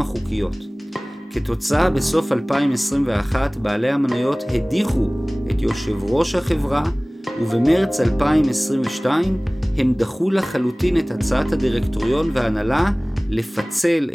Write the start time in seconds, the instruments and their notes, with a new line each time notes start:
Already playing: upright bass F1, tine electric piano G#3 C4 D#4 G4
0.16 upright bass F1, closed hi-hat
0.53 closed hi-hat
0.80 closed hi-hat
0.93 cross-stick, closed hi-hat
1.33 upright bass G#1, closed hi-hat
1.70 tine electric piano G#3 C4, kick, closed hi-hat
1.74 upright bass F1, tine electric piano D#4
1.81 tine electric piano G4
2.13 closed hi-hat
2.53 cross-stick, closed hi-hat
2.92 upright bass G1, closed hi-hat
3.16 kick
3.32 upright bass G#1, kick, closed hi-hat
3.69 closed hi-hat
4.09 tine electric piano G4 D#5, cross-stick, closed hi-hat
4.35 tine electric piano D#4 C5
4.49 upright bass A#1, tine electric piano A#4, kick, closed hi-hat
4.74 tine electric piano C4 G#4
4.85 tine electric piano A#3 C4, kick, closed hi-hat
4.89 upright bass G#1, tine electric piano D#4
4.96 tine electric piano G4
5.28 closed hi-hat
5.51 kick
5.68 cross-stick, closed hi-hat
6.08 closed hi-hat
6.47 upright bass G#1, kick, closed hi-hat
6.85 kick, closed hi-hat
7.24 tine electric piano D#4 C5, cross-stick, closed hi-hat
7.50 tine electric piano G#4 F5
7.65 upright bass C2, tine electric piano G4 D#5, closed hi-hat
7.89 tine electric piano D#4 C5
8.00 tine electric piano G3 C4
8.05 upright bass F1, tine electric piano G#3 D#4, kick, closed hi-hat
8.12 tine electric piano G4
8.44 closed hi-hat
8.84 cross-stick, closed hi-hat
9.23 upright bass G1, closed hi-hat
9.47 kick
9.63 upright bass G#1, kick, closed hi-hat
10.00 closed hi-hat
10.40 cross-stick, closed hi-hat
10.80 upright bass C2, tine electric piano G#3 C4 D#4, kick, closed hi-hat
10.85 tine electric piano G4
11.17 tine electric piano G#3 C4
11.21 upright bass F1, tine electric piano D#4, kick, closed hi-hat
11.28 tine electric piano F#4
11.34 tine electric piano G4
11.45 cross-stick
11.60 closed hi-hat
11.83 kick
12.00 cross-stick, closed hi-hat
12.23 closed hi-hat
12.39 closed hi-hat
12.79 upright bass F1, kick, closed hi-hat
13.16 kick, closed hi-hat
13.43 closed hi-hat
13.56 cross-stick, closed hi-hat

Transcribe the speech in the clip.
החוקיות. כתוצאה בסוף 2021 בעלי המניות הדיחו את יושב ראש החברה ובמרץ 2022 הם דחו לחלוטין את הצעת הדירקטוריון וההנהלה לפצל